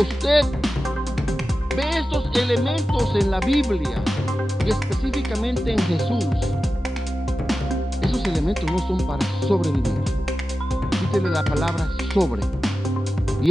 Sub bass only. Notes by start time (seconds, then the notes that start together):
Already playing: C2
0.64 A#1
1.49 C2
2.35 G2
3.21 C2
4.06 G2
4.92 C2
5.78 G2
6.63 C2
7.49 C2
8.35 C2
9.21 G2
10.06 C2
10.92 G2
11.78 C2
12.63 G2